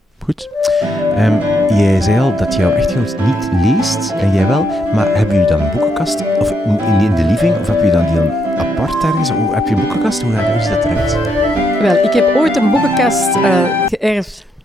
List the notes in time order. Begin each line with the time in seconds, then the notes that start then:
0.40 C5
0.53 D5
0.81 G2 D3 E3 G3 B3 D4 E5
0.99 D5
1.11 F5
1.28 E3 G3 B3 D4 E5
1.40 G2 D3 E3 G3 B3 D4 D5
1.57 E3 G3 B3 D4
1.70 E3 G3 B3 D4 E5
2.00 C3 E3 G3 C4 E4 G5
2.18 F5
2.31 E5
2.47 G3 C4 E4
2.58 C3 E3 G3 C4 E4 D5
2.76 G3 C4 E4
2.87 E3 G3 C4 E4 C5
3.18 A2 E3 A3 C4 E4 A5
3.34 A3 C4 E4
3.50 G5 A5
3.65 A3 C4 E4
3.78 A2 E3 A3 C4 E4 A5
3.95 A3 C4 E4
4.08 E3 A3 C4 E4 E5
4.38 C3 E3 G3 D4 E4 G5
4.56 G3 D4 E4
4.70 E5
4.86 G3 D4 E4
4.98 C3 E3 G3 D4 E4 D5
5.15 G3 D4 E4 C5
5.28 E3 G3 D4 E4 D5
5.58 G3 A3 D4 G4 E5
5.75 A3 D4 G4 D5
5.89 F5
6.06 A3 D4 G4 E5
6.19 G3 A3 D4 G4 E5
6.24 D5
6.36 A3 D4 G4
6.48 G3 A3 D4 G4 E5
6.79 A2 E3 A3 B3 E4 G5
7.08 G5
7.12 E5
7.24 A3 B3 E4
7.37 A2 E3 A3 B3 E4 D5
7.54 A3 B3 E4 C5
7.67 E3 A3 B3 E4 D5
7.98 C3 E3 G3 C4 E4 E5
8.14 G3 C4 E4 D5
8.28 F5
8.43 G3 C4 E4 E5
8.56 C3 E3 G3 C4 E4
8.74 G3 C4 E4 E5
8.86 E3 G3 C4 E4 C6
9.16 G3 B3 D4 G4 G5
9.33 B3 D4 G4
9.64 B3 D4 G4
9.76 G3 B3 D4 G4
9.94 B3 D4 G4
10.06 G3 B3 D4 G4
10.35 D2 A2 D3 D4 E4 A4 E5
10.53 F5
10.65 D3 D4 E4 A4 D5
10.82 D3 D4 E4 A4 E5
10.95 D2 A2 D3 D4 E4 A4 E5
11.13 C5
11.25 D3 D4 E4 A4 D5
11.42 D3 D4 E4 A4 E5
11.55 G3 B3 D4 G4 F5
11.72 E5
11.85 G3 B3 D4 G4 D5
12.03 E5
12.15 G3 B3 D4 G4 D5
12.33 E5
12.44 G3 B3 D4 G4 F5
12.59 G4 A5
12.64 B3 D4 G5
12.75 C3 E3 G3 C4 G4 A5
12.92 G5
13.04 E3 G3 C4 G4 F5
13.21 G5
13.34 C3 E3 G3 C4 G4 B5
13.42 A5
13.63 E3 G3 C4 G4 G5
13.79 G3 C4 G4